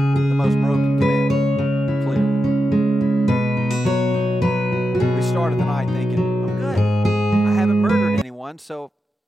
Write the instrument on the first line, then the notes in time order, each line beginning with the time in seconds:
steel-string acoustic guitar
Already playing: C#3 G#4
0.16 G#4
0.44 G#3
0.74 C#4
1.01 G#3 B4
1.30 C#5
1.59 C#3
1.88 E4
2.16 G#3
2.44 C#4
2.72 G#3
3.01 E4
3.28 B2 B4
3.57 D#4
3.70 F#4
3.85 F#3 C#5
4.14 D#4
4.42 F#3 B4
4.72 F#4
4.95 F#4
5.00 B2 G#4
5.59 F#3
5.88 D#4
6.17 F#3
6.48 F#4
6.75 G#2 G#4
7.05 G#4
7.32 G#3
7.89 G#3 B4
8.18 C#5